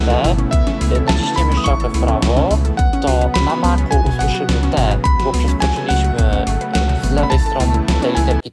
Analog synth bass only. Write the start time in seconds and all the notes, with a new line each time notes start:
Already playing: C#2
0.24 G#1
0.53 C#2
0.81 C#2
1.09 C#2
1.37 C#2
1.66 G#1
1.94 C#2
2.22 C#2
2.51 C#2
2.79 C#2
3.07 C#2
3.36 C#2
3.64 C#2
3.92 C#2
4.20 G#1
4.49 C#2
4.77 G#1
5.05 C#2
5.34 C#2
5.62 C#2
5.90 C#2
6.19 C#2
6.47 G#1
6.75 C#2
7.04 G#1
7.32 C#2
7.60 C#2
7.88 C#2
8.17 C#2